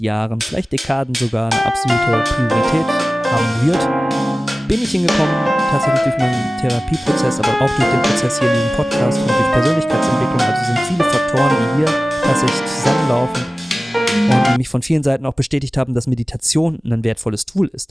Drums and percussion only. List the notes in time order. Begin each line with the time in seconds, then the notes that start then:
0.41 closed hi-hat
0.78 closed hi-hat
1.14 closed hi-hat
1.51 closed hi-hat
1.88 kick, open hi-hat
2.25 closed hi-hat
2.50 open hi-hat
2.63 kick, open hi-hat
2.99 cross-stick, closed hi-hat
3.24 open hi-hat
3.37 kick, open hi-hat
3.73 closed hi-hat
4.11 kick, open hi-hat
4.47 cross-stick, closed hi-hat
4.71 open hi-hat
4.84 kick, open hi-hat
5.08 snare, ride
5.46 kick
5.59 kick, open hi-hat
5.96 cross-stick, closed hi-hat
6.19 open hi-hat
6.33 kick, open hi-hat
6.70 closed hi-hat
6.93 open hi-hat
7.06 kick, open hi-hat
7.43 cross-stick, closed hi-hat
7.67 kick, open hi-hat
7.80 kick, open hi-hat
8.04 snare, ride
8.41 open hi-hat
8.54 kick, open hi-hat
8.91 cross-stick, closed hi-hat
9.15 open hi-hat
9.28 kick, open hi-hat
9.65 closed hi-hat
9.90 open hi-hat
10.02 kick, open hi-hat
10.39 cross-stick, closed hi-hat
10.63 open hi-hat
10.76 kick, open hi-hat
11.12 closed hi-hat
11.36 open hi-hat
11.50 kick, open hi-hat
11.87 cross-stick, closed hi-hat
12.11 open hi-hat
12.24 kick, open hi-hat
12.48 kick, ride
12.84 snare, open hi-hat
12.98 kick, open hi-hat
13.34 cross-stick, closed hi-hat
13.58 open hi-hat
13.71 kick, ride
14.07 kick, hi-hat pedal, ride
14.32 ride
14.45 kick, ride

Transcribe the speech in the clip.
Jahren, vielleicht Dekaden sogar eine absolute Priorität haben wird bin ich hingekommen, tatsächlich durch meinen Therapieprozess, aber auch durch den Prozess hier in diesem Podcast und durch Persönlichkeitsentwicklung. Also sind viele Faktoren, die hier tatsächlich zusammenlaufen und die mich von vielen Seiten auch bestätigt haben, dass Meditation ein wertvolles Tool ist